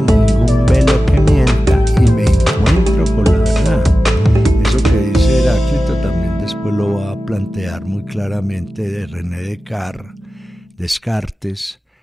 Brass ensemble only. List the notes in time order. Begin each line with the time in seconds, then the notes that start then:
Already playing: C3 G3 A3 E4
1.67 G3 A3 E4
4.85 C3 G3 A3 E4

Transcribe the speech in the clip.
ningún velo que mienta y me encuentro con la verdad. Eso que dice Heráclito también después lo va a plantear muy claramente de René Descartes, Descartes,